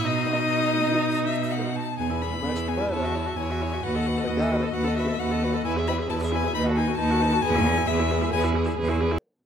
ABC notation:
X:1
M:4/4
L:1/16
Q:1/4=132
K:E
V:1 name="Violin"
d'8- d'2 e2 f2 a2 | g2 b4 g2 a4 g4 | f4 d4 f2 e2 f4 | g2 b2 a2 g2 b2 g2 a4 |
g4 e4 g2 z6 |]
V:2 name="Violin"
d12 z4 | G B G B G B G B c e c e c e c e | B d B d B d B d B d B d B d B d | B e B e B e B e B A B A B A B A |
B G B G B G B G B G B G B G B G |]
V:3 name="Viola"
D12- D2 z2 | B, E B, E B, E B, E E F E F E F E F | F A F A F A F A F A F A F A F A | E G E G E G E G D F D F D F D F |
G E G E G E G E G E G E G E G E |]
V:4 name="Cello" clef=bass
B,,12- B,,2 z2 | E,,4 E,,4 E,,4 E,,4 | D,,4 D,,4 D,,4 D,,4 | E,,4 E,,4 D,,4 D,,4 |
E,,4 E,,4 E,,4 E,,4 |]